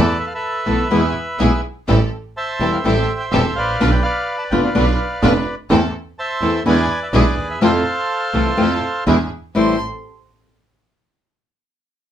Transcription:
Already playing: double bass E2, string section B3 E4 A4, bandoneon A4 B4 D5
0.20 bandoneon E5
0.27 bandoneon F5
0.34 bandoneon A4 B4 E5
0.66 double bass B1, nylon-string guitar E3 A3 B3 E4, string section B3 E4 A4
0.91 double bass E2, nylon-string guitar B2 E3 G#3 B3 E4, string section B3 E4 G#4
1.39 double bass B1, nylon-string guitar B2 E3 G#3 B3 E4, string section B3 E4 G#4
1.88 double bass A1, nylon-string guitar E3 G3 C4 E4, string section C4 G4 A4
2.37 bandoneon C5 E5 A5
2.60 double bass E1, nylon-string guitar E3 G3 C4 E4, string section C4 G4 A4
2.73 bandoneon F5
2.84 double bass A1, nylon-string guitar E3 G3 C4 E4, string section C4 G4 A4, bandoneon C5 E5 G5
3.20 bandoneon G5
3.31 double bass E1, nylon-string guitar E3 G3 C4 E4, string section C4 G4 A4, bandoneon E5
3.56 double bass A1, bandoneon B4 D5 F5
3.80 double bass B1, nylon-string guitar B2 D3 B3 D4 F4, string section D4 F4 B4
3.91 bandoneon G5
4.03 bandoneon B4 D5 F5
4.38 bandoneon A5
4.51 double bass F1, nylon-string guitar B2 D3 B3 D4 F4, string section D4 F4 B4, bandoneon G5
4.63 bandoneon B4 D5 F5
4.75 double bass B1, nylon-string guitar B2 D3 B3 D4 F4, string section D4 F4 B4
5.22 double bass F1, nylon-string guitar B2 D3 B3 D4 F4, string section D4 F4 B4
5.70 double bass E2, nylon-string guitar E3 A3 C4 E4, string section C4 E4 A4
6.19 bandoneon C5 E5 A5
6.41 double bass E2, nylon-string guitar E3 A3 C4 E4, string section C4 E4 A4
6.55 bandoneon A5
6.65 double bass E2, nylon-string guitar B2 D3 G#3 B3 E4, string section D4 E4 G#4, bandoneon B4 D5 G#5
7.03 bandoneon E5
7.13 double bass B1, nylon-string guitar B2 D3 G#3 B3 E4, string section D4 E4 G#4, bandoneon G#4 B4 D5
7.37 double bass D#2
7.50 bandoneon E5
7.61 double bass F2, nylon-string guitar C3 E3 A3 C4 F4, string section E4 F4 A4, bandoneon A4 C5 F5
8.33 double bass C2, nylon-string guitar C3 E3 A3 C4 F4, string section E4 F4 A4
8.57 double bass F2, nylon-string guitar C3 E3 A3 C4 F4, string section E4 F4 A4
9.06 double bass E2, nylon-string guitar B2 D3 G#3 B3 E4, string section D4 E4 G#4
9.55 double bass A1, nylon-string guitar A2 E3 G3 C4 E4, string section C4 G4 A4, bandoneon C5, violin C6

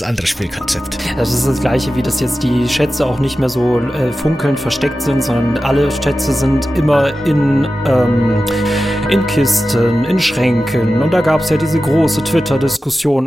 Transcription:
0.17 double bass section C2, cello section C3, viola section D4 D#4, violin section C6
0.61 felt piano D#6
1.03 violin section F#6
3.56 double bass section C2, cello section C3, viola section D#4 D5
4.82 felt piano G6
6.93 double bass section G#1, cello section G#2, viola section D#4 B4, felt piano F#6, violin section B6
7.78 violin section C7
9.06 felt piano G6
10.32 double bass section G#1, cello section G#2, viola section D#4 B4
11.88 violin section B6

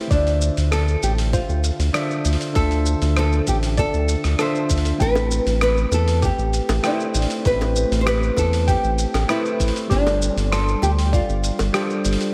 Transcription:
Already playing: tine electric piano A3 E4 G4 B4 C5
0.07 analog synth bass D2, tine electric piano D3 D4 F4, synth pluck D5, kick, open hi-hat, shaker
0.12 nylon-string guitar D4, tine electric piano C5 E5
0.27 open hi-hat, shaker
0.42 shaker
0.57 analog synth bass D2, open hi-hat, shaker
0.71 synth pluck A4, nylon-string guitar A4, cross-stick, open hi-hat, shaker
0.88 shaker
1.03 analog synth bass A1, nylon-string guitar G4, open hi-hat, shaker
1.18 open hi-hat, shaker
1.33 nylon-string guitar F4, synth pluck C5, kick, open hi-hat, shaker
1.49 analog synth bass D2, shaker
1.64 open hi-hat, shaker
1.79 analog synth bass D2, open hi-hat, shaker
1.93 tine electric piano D3 D4 F4 C5 E5, synth pluck D5, cross-stick, open hi-hat, shaker
2.11 shaker
2.25 analog synth bass D2, open hi-hat, shaker
2.33 open hi-hat
2.41 open hi-hat, shaker
2.52 analog synth bass D2, tine electric piano D3 D4 F4, synth pluck A4, nylon-string guitar A4, kick, open hi-hat, shaker
2.57 tine electric piano C5 E5
2.71 open hi-hat, shaker
2.86 shaker
3.02 analog synth bass D2, open hi-hat, shaker
3.16 nylon-string guitar A4, synth pluck C5, cross-stick, open hi-hat, shaker
3.32 shaker
3.47 analog synth bass A1, nylon-string guitar G4, kick, open hi-hat, shaker
3.63 open hi-hat, shaker
3.77 nylon-string guitar A4, synth pluck D5, kick, open hi-hat, shaker
3.94 analog synth bass D2, shaker
4.08 open hi-hat, shaker
4.24 analog synth bass D2, cross-stick, open hi-hat, shaker
4.38 tine electric piano D3 D4 F4 C5 E5, synth pluck A4, nylon-string guitar C5, cross-stick, open hi-hat, shaker
4.55 shaker
4.70 analog synth bass D2, kick, open hi-hat, shaker
4.78 open hi-hat
4.85 open hi-hat, shaker
4.98 analog synth bass A1, tine electric piano A3 E4 G4, nylon-string guitar B4, synth pluck G5, kick, open hi-hat, shaker
5.02 tine electric piano C4 B4
5.16 open hi-hat, high bongo, shaker
5.31 shaker
5.46 analog synth bass A1, nylon-string guitar A4, open hi-hat, shaker
5.61 synth pluck B4, nylon-string guitar B4, cross-stick, open hi-hat, shaker
5.77 shaker
5.91 analog synth bass E2, nylon-string guitar A4, open hi-hat, high bongo, shaker
6.08 open hi-hat, shaker
6.22 synth pluck G4, nylon-string guitar G4, kick, open hi-hat, shaker
6.38 analog synth bass A1, shaker
6.53 open hi-hat, shaker
6.69 analog synth bass A1, open hi-hat, high bongo, shaker
6.83 tine electric piano A3 E4 G4 B4 C5, nylon-string guitar E4, synth pluck G5, cross-stick, open hi-hat, shaker
7.00 shaker
7.14 analog synth bass A1, open hi-hat, shaker
7.22 open hi-hat
7.30 open hi-hat, shaker
7.42 analog synth bass A1, tine electric piano A3 E4 G4, synth pluck B4, kick, open hi-hat, shaker
7.47 tine electric piano C4 B4, nylon-string guitar B4
7.61 open hi-hat, high bongo, shaker
7.76 shaker
7.91 analog synth bass A1, open hi-hat, shaker
8.01 nylon-string guitar C5
8.06 synth pluck G4, nylon-string guitar B4, cross-stick, open hi-hat, shaker
8.23 shaker
8.37 analog synth bass E2, nylon-string guitar A4, kick, open hi-hat, high bongo, shaker
8.53 open hi-hat, shaker
8.68 nylon-string guitar G4, synth pluck G5, kick, open hi-hat, shaker
8.84 analog synth bass A1, shaker
8.98 open hi-hat, shaker
9.14 analog synth bass A1, cross-stick, open hi-hat, high bongo, shaker
9.28 tine electric piano A3 E4 G4 B4 C5, nylon-string guitar E4, synth pluck B4, cross-stick, open hi-hat, shaker
9.46 shaker
9.60 analog synth bass A1, kick, open hi-hat, shaker
9.68 open hi-hat
9.76 open hi-hat, shaker
9.88 analog synth bass G1, tine electric piano G3 D4 F4, synth pluck G4, kick, open hi-hat, shaker
9.92 nylon-string guitar D4, tine electric piano A4 C5
10.06 open hi-hat, high bongo, shaker
10.22 shaker
10.35 analog synth bass G1, nylon-string guitar C4, open hi-hat, shaker
10.52 nylon-string guitar A4, synth pluck C6, cross-stick, open hi-hat, shaker
10.68 shaker
10.82 analog synth bass D2, nylon-string guitar G4, open hi-hat, high bongo, shaker
10.99 open hi-hat, shaker
11.06 nylon-string guitar G4
11.13 nylon-string guitar F4, synth pluck D5, kick, open hi-hat, shaker
11.29 analog synth bass G1, shaker
11.44 open hi-hat, shaker
11.59 analog synth bass G1, open hi-hat, high bongo, shaker
11.73 tine electric piano G3 D4 F4 A4 C5, synth pluck G4, cross-stick, open hi-hat, shaker
11.90 shaker
12.05 analog synth bass G1, open hi-hat, shaker
12.13 open hi-hat
12.21 open hi-hat, shaker

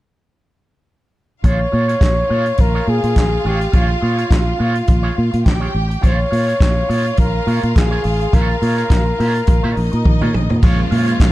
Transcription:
1.44 fingered electric bass A#1, clean electric guitar F4 G#4 C#5, string section F4 F5, flugelhorn C#5, kick, closed hi-hat
1.60 muted clean electric guitar stroke
1.72 fingered electric bass A#2, clean electric guitar F4 G#4 C#5
1.88 clean electric guitar F4 G#4 C#5, closed hi-hat
2.01 fingered electric bass A#1, kick, snare, clap, closed hi-hat
2.17 muted clean electric guitar stroke
2.29 fingered electric bass A#2, clean electric guitar F4 G#4 C#5
2.46 muted clean electric guitar stroke, closed hi-hat
2.57 fingered electric bass A#1, flugelhorn A#4, muted clean electric guitar stroke, kick, closed hi-hat
2.74 clean electric guitar F4 G#4 C#5
2.87 fingered electric bass A#2, flugelhorn G#4
3.03 fingered electric bass A#2, muted clean electric guitar stroke, closed hi-hat
3.16 fingered electric bass A#1, kick, snare, clap, closed hi-hat
3.32 muted clean electric guitar stroke
3.44 fingered electric bass A1, clean electric guitar F4 G#4 C#5, flugelhorn G4
3.60 muted clean electric guitar stroke, closed hi-hat
3.72 fingered electric bass A#1, clean electric guitar F4 G#4 C#5, kick, closed hi-hat
3.76 flugelhorn F4
3.88 muted clean electric guitar stroke
4.01 fingered electric bass A#2, clean electric guitar F4 G#4 C#5
4.17 clean electric guitar F4 G#4 C#5, closed hi-hat
4.31 fingered electric bass A#1, kick, snare, clap, closed hi-hat
4.47 muted clean electric guitar stroke
4.59 fingered electric bass A#2, clean electric guitar F4 G#4 C#5
4.75 muted clean electric guitar stroke, closed hi-hat
4.87 fingered electric bass A#1, muted clean electric guitar stroke, kick, closed hi-hat
5.03 clean electric guitar F4 G#4 C#5
5.16 fingered electric bass A#2, muted clean electric guitar stroke
5.31 fingered electric bass A#2, muted clean electric guitar stroke, closed hi-hat
5.44 fingered electric bass A#1, string section G4 G5, muted clean electric guitar stroke, kick, snare, closed hi-hat
5.49 clap
5.60 clean electric guitar F4 G#4 C#5
5.73 fingered electric bass A1, muted clean electric guitar stroke
5.89 muted clean electric guitar stroke, closed hi-hat
6.01 fingered electric bass A#1, clean electric guitar F4 G#4 C#5, string section F4 F5, kick, closed hi-hat
6.05 flugelhorn C#5
6.18 muted clean electric guitar stroke
6.30 fingered electric bass A#2, clean electric guitar F4 G#4 C#5, open hi-hat
6.47 clean electric guitar F4 G#4 C#5, closed hi-hat
6.60 fingered electric bass A#1, kick, snare, clap, closed hi-hat
6.76 muted clean electric guitar stroke
6.88 fingered electric bass A#2, clean electric guitar F4 G#4 C#5, open hi-hat
7.05 muted clean electric guitar stroke, closed hi-hat
7.17 fingered electric bass A#1, flugelhorn A#4, muted clean electric guitar stroke, kick, closed hi-hat
7.34 muted clean electric guitar stroke
7.46 fingered electric bass A#2, clean electric guitar F4 G#4 C#5, open hi-hat
7.63 fingered electric bass A#2, muted clean electric guitar stroke, closed hi-hat
7.75 fingered electric bass A#1, flugelhorn G#4, muted clean electric guitar stroke, kick, snare, clap, closed hi-hat
7.91 clean electric guitar F4 G#4 C#5
8.04 fingered electric bass A1, muted clean electric guitar stroke, open hi-hat
8.20 muted clean electric guitar stroke, closed hi-hat
8.33 fingered electric bass A#1, clean electric guitar F4 G#4 C#5, flugelhorn A#4, kick, closed hi-hat
8.49 muted clean electric guitar stroke
8.62 fingered electric bass A#2, clean electric guitar F4 G#4 C#5, open hi-hat
8.77 clean electric guitar F4 G#4 C#5, closed hi-hat
8.90 fingered electric bass A#1, kick, snare, clap, closed hi-hat
9.06 muted clean electric guitar stroke
9.19 fingered electric bass A#2, clean electric guitar F4 G#4 C#5, open hi-hat
9.35 muted clean electric guitar stroke, closed hi-hat
9.47 fingered electric bass A#1, muted clean electric guitar stroke, kick, closed hi-hat
9.63 fingered electric bass A#2, clean electric guitar F4 G#4 C#5
9.76 fingered electric bass A#1, string section D#4 D#5, muted clean electric guitar stroke, open hi-hat
9.92 fingered electric bass A#2, muted clean electric guitar stroke, closed hi-hat
10.05 fingered electric bass A#1, muted clean electric guitar stroke, kick, high tom
10.21 fingered electric bass A#2, clean electric guitar F4 G#4 C#5, mid tom
10.34 fingered electric bass A#1, muted clean electric guitar stroke, mid tom
10.50 fingered electric bass A#2, muted clean electric guitar stroke, floor tom
10.62 fingered electric bass A#1, string section C#3 F3 G#3 A#3 F4 F5, clean electric guitar F4 G#4 C#5, kick, crash
10.91 fingered electric bass A#2, clean electric guitar F4 G#4 C#5, open hi-hat
11.07 clean electric guitar F4 G#4 C#5, closed hi-hat
11.20 fingered electric bass A#1, muted clean electric guitar stroke, kick, snare, clap, closed hi-hat

